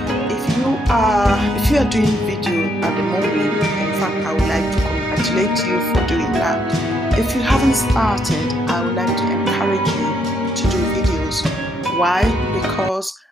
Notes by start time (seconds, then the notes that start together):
Already playing: G#2 D#3 G#3 B3 D#4 F#4
0.06 G#3 B3 C#4 D#4 G#4 C#5, hi-hat pedal, open hi-hat
0.26 B3
0.46 D#4, snare, hi-hat pedal, open hi-hat
0.66 G#4
0.85 D#4, kick, hi-hat pedal, open hi-hat
0.89 B3 B4
1.05 G#4, snare
1.25 G#2 B3 D#4 G#4 B4, kick, hi-hat pedal, open hi-hat
1.29 G#3 G#4
1.45 B3
1.65 G#4, kick, hi-hat pedal, open hi-hat
1.85 B3
2.04 D#4, snare, hi-hat pedal, open hi-hat
2.25 G#4
2.44 G3 D#4 G4, hi-hat pedal, open hi-hat
2.64 G#4
2.82 A#2 G3 A#3 D#4 G4 A#4, hi-hat pedal, open hi-hat
3.03 D#4
3.21 D#3 A#3 D#4 G#4 A#4, hi-hat pedal, open hi-hat
3.26 G#3
3.42 D#4
3.61 G3 G4, snare, hi-hat pedal, open hi-hat
3.81 A#4
4.00 G4, hi-hat pedal, open hi-hat
4.19 A#4, snare
4.38 G3 A#3 D#4 G4 A#4, kick, hi-hat pedal, open hi-hat
4.58 D#4
4.78 A#4, kick, hi-hat pedal, open hi-hat
4.97 D#4
5.17 A#3 G4, snare, hi-hat pedal, open hi-hat
5.21 A#4
5.36 A#4
5.56 A#3 G4 A#4, hi-hat pedal, open hi-hat
5.75 A#4
5.95 G#2 F#3 G#3 B3 D#4 F#4 G#4 F#5, kick, hi-hat pedal, open hi-hat
6.15 B3
6.33 G#3 B3 E4 F#4 G#4 E5, hi-hat pedal, open hi-hat
6.53 B3
6.72 snare, hi-hat pedal, open hi-hat
6.91 G#4
7.11 D#4 D#5, kick, hi-hat pedal, open hi-hat
7.31 G#4, snare
7.50 G#2 B2 G#3 B3 D#4 F#4 G#4 B4, kick, hi-hat pedal, open hi-hat
7.70 B3
7.90 G#4, kick, hi-hat pedal, open hi-hat
8.28 D#4, snare, hi-hat pedal, open hi-hat
8.49 G#4
8.67 A#3 D#4 A#4, hi-hat pedal, open hi-hat
8.86 G#4
9.07 G2 G3 A#3 C#4 D#4 G4 A#4, hi-hat pedal, open hi-hat
9.27 D#4
9.45 G3 B3 D#4 G4 B4, hi-hat pedal, open hi-hat
9.66 D#4
9.85 A#3 G4 A#4, snare, hi-hat pedal, open hi-hat
10.05 A#4
10.25 G4, hi-hat pedal, open hi-hat
10.45 A#4, snare
10.64 G3 D#4 G4 A#4, kick, hi-hat pedal, open hi-hat
10.84 D#4
11.03 D#4 A#4, kick, hi-hat pedal, open hi-hat
11.24 D#4
11.43 C#4 G4 C#5, snare, hi-hat pedal, open hi-hat
11.63 A#4
11.83 B3 G4 B4, hi-hat pedal, open hi-hat
12.03 A#4
12.15 G#4
12.22 G#2 D#3 G#3 B3 D#4 F#4 G#4, kick, hi-hat pedal, open hi-hat
12.42 B3
12.62 G#3 B3 D#4 F#4 G#4 D#5, hi-hat pedal, open hi-hat
12.81 B3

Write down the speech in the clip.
If you are if you are doing video at the moment, in fact, I would like to congratulate you for doing that. If you haven't started, I would like to encourage you to do videos. Why? Because